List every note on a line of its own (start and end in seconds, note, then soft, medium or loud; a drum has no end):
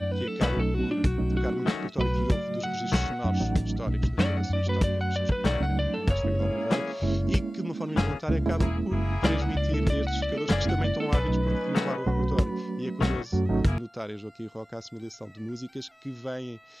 0.00 0.20 F#2 medium
0.00 0.41 F#3 medium
0.00 0.42 A3 medium
0.00 0.41 C#4 medium
0.00 0.42 D#4 medium
0.00 0.11 D5 medium
0.11 0.28 B4 medium
0.28 0.41 A4 medium
0.41 0.53 B1 medium
0.41 0.60 D#3 medium
0.41 0.60 A3 medium
0.41 0.61 C#4 medium
0.41 0.61 F#4 medium
0.41 0.58 B4 medium
0.41 snare loud
0.41 closed hi-hat medium
0.56 0.81 B1 medium
0.56 1.10 F#3 medium
0.56 1.10 A3 medium
0.56 1.10 C#4 medium
0.56 1.10 D#4 medium
0.56 0.74 A4 medium
0.74 0.89 F#4 medium
0.91 1.04 D4 medium
1.04 1.16 B1 loud
1.04 1.35 F#4 medium
1.04 kick loud
1.04 closed hi-hat medium
1.18 1.44 B1 medium
1.18 1.85 F#3 medium
1.18 1.86 A3 medium
1.18 1.85 C#4 medium
1.18 1.86 D#4 medium
1.37 1.66 F#4 medium
1.66 1.85 D#3 medium
1.66 1.86 A3 medium
1.66 1.86 C#4 medium
1.66 1.86 F#4 medium
1.66 snare loud
1.66 closed hi-hat soft
1.97 2.23 B1 medium
1.97 3.05 C#3 medium
1.97 3.05 F#3 medium
1.97 3.05 A3 medium
1.97 3.05 F#4 medium
1.97 2.30 B4 loud
2.29 2.61 D5 medium
2.29 kick loud
2.29 closed hi-hat medium
2.63 2.93 F#5 medium
2.92 3.05 B1 loud
2.92 3.11 D#3 medium
2.92 3.12 A3 medium
2.92 3.12 C#4 medium
2.92 3.12 F#4 loud
2.92 3.55 F#5 medium
2.92 snare loud
2.92 closed hi-hat medium
3.24 3.37 F#2 medium
3.24 3.38 F#3 medium
3.24 3.38 A3 medium
3.24 3.38 C#4 medium
3.24 3.38 D#4 medium
3.40 3.76 A1 medium
3.40 4.07 F#3 medium
3.40 4.07 A3 medium
3.40 4.07 C#4 medium
3.40 4.07 D#4 medium
3.56 kick medium
3.56 closed hi-hat medium
3.87 4.11 B1 medium
4.03 kick medium
4.18 4.43 F#2 medium
4.18 4.37 D#3 medium
4.18 4.59 F#3 medium
4.18 4.59 A3 medium
4.18 4.38 A3 medium
4.18 4.59 C#4 medium
4.18 4.38 C#4 medium
4.18 4.59 D#4 medium
4.18 4.38 F#4 medium
4.18 4.35 D5 loud
4.18 snare loud
4.18 closed hi-hat medium
4.37 4.51 F#5 medium
4.49 5.24 F#2 medium
4.49 4.67 D5 medium
4.66 5.46 F#3 medium
4.66 5.46 A3 medium
4.66 5.46 C#4 medium
4.66 5.46 F#4 medium
4.66 4.83 B4 medium
4.81 4.98 D5 medium
4.81 kick loud
4.81 closed hi-hat medium
5.01 5.14 F#5 medium
5.16 5.30 D5 medium
5.29 5.45 B4 medium
5.29 kick medium
5.44 5.57 B1 medium
5.44 5.64 D#3 medium
5.44 5.64 A3 medium
5.44 5.64 C#4 medium
5.44 5.65 F#4 medium
5.44 5.61 D5 medium
5.44 snare loud
5.44 closed hi-hat medium
5.60 5.85 C#2 medium
5.60 6.08 F#3 medium
5.60 6.07 A3 medium
5.60 6.08 C#4 medium
5.60 6.08 D#4 medium
5.60 5.77 F#5 medium
5.79 5.93 D5 medium
5.94 6.08 A4 medium
6.07 6.20 F#1 medium
6.07 6.23 A#3 medium
6.07 6.23 E4 medium
6.07 6.24 G#4 medium
6.07 7.94 C#5 medium
6.07 kick loud
6.07 closed hi-hat medium
6.23 6.48 F#1 medium
6.23 6.91 G#3 medium
6.23 6.90 A#3 medium
6.23 6.91 C#4 medium
6.23 6.91 E4 medium
6.39 7.03 A#3 medium
6.39 7.02 E4 medium
6.39 7.02 G#4 medium
6.71 6.90 E3 medium
6.71 6.90 A#3 medium
6.71 6.91 C#4 medium
6.71 6.91 G#4 medium
6.71 snare loud
6.71 closed hi-hat medium
7.02 7.27 F#1 medium
7.02 8.10 G#3 medium
7.02 8.10 A#3 medium
7.02 8.10 C#4 medium
7.02 8.10 E4 loud
7.34 kick loud
7.34 closed hi-hat medium
7.96 8.10 F#1 medium
7.96 8.16 E3 medium
7.96 8.16 A#3 medium
7.96 8.17 C#4 loud
7.96 8.17 G#4 medium
7.96 snare loud
7.96 closed hi-hat medium
8.13 muted fingered electric bass stroke soft
8.28 8.41 C#2 medium
8.28 8.43 G#3 medium
8.28 8.43 A#3 medium
8.28 8.43 C#4 medium
8.28 8.43 E4 medium
8.44 8.81 E1 medium
8.44 9.12 G#3 medium
8.44 9.12 A#3 medium
8.44 9.12 C#4 medium
8.44 9.12 E4 loud
8.59 8.76 A#3 medium
8.59 8.75 E4 medium
8.59 8.76 G#4 loud
8.59 kick loud
8.59 closed hi-hat medium
8.91 9.16 F#1 medium
8.91 9.55 A#3 medium
8.91 9.55 E4 medium
8.91 9.54 G#4 loud
9.22 9.47 C#2 medium
9.22 9.42 E3 medium
9.22 9.64 G#3 medium
9.22 9.43 A#3 medium
9.22 9.64 A#3 medium
9.22 9.64 C#4 medium
9.22 9.43 C#4 medium
9.22 9.64 E4 medium
9.22 9.43 G#4 medium
9.22 9.40 D5 loud
9.22 snare loud
9.22 closed hi-hat medium
9.42 9.55 F#5 medium
9.54 10.28 C#2 medium
9.54 9.71 D5 medium
9.71 10.51 G#3 medium
9.71 10.51 A#3 medium
9.71 10.51 C#4 medium
9.71 10.51 E4 medium
9.71 9.87 A4 medium
9.87 10.04 D5 medium
9.87 kick loud
9.87 closed hi-hat medium
10.07 10.20 F#5 medium
10.22 10.36 D5 medium
10.38 10.51 A4 medium
10.49 10.62 F#1 medium
10.49 10.68 E3 medium
10.49 10.69 A#3 medium
10.49 10.69 C#4 medium
10.49 10.69 G#4 loud
10.49 10.67 D5 loud
10.49 snare loud
10.49 closed hi-hat medium
10.65 10.90 F#1 loud
10.65 11.12 G#3 medium
10.65 11.12 A#3 medium
10.65 11.12 C#4 medium
10.65 11.12 E4 medium
10.65 10.82 F#5 loud
10.65 snare soft
10.84 10.98 D5 medium
11.00 11.14 A4 medium
11.12 11.25 B1 loud
11.12 11.28 C#4 medium
11.12 11.28 D#4 medium
11.12 11.29 A4 medium
11.12 12.99 B4 medium
11.12 kick loud
11.12 closed hi-hat medium
11.28 11.53 B1 medium
11.28 11.95 F#3 medium
11.28 11.95 A3 medium
11.28 11.95 C#4 medium
11.28 11.95 D#4 medium
11.45 12.08 C#4 medium
11.45 12.08 D#4 medium
11.45 12.08 B4 medium
11.75 11.94 D#3 medium
11.75 11.95 A3 medium
11.75 11.95 C#4 medium
11.75 11.95 F#4 medium
11.75 snare loud
11.75 closed hi-hat medium
12.06 12.31 B1 medium
12.06 13.14 F#3 loud
12.06 13.14 A3 medium
12.06 13.14 C#4 medium
12.06 13.15 F#4 loud
12.39 kick loud
12.39 closed hi-hat medium
13.01 13.14 B1 medium
13.01 13.21 D#3 medium
13.01 13.21 A3 medium
13.01 13.21 C#4 medium
13.01 13.21 F#4 loud
13.01 snare loud
13.01 closed hi-hat medium
13.32 13.46 F#2 medium
13.32 13.47 F#3 medium
13.32 13.47 A3 medium
13.32 13.47 C#4 medium
13.32 13.47 F#4 loud
13.49 13.61 G#1 medium
13.49 13.65 F#3 loud
13.49 13.65 A3 medium
13.49 13.65 C#4 medium
13.49 13.65 D#4 loud
13.64 13.78 F#1 loud
13.64 13.78 A#3 medium
13.64 13.78 E4 medium
13.64 13.78 G#4 medium
13.64 kick loud
13.64 closed hi-hat medium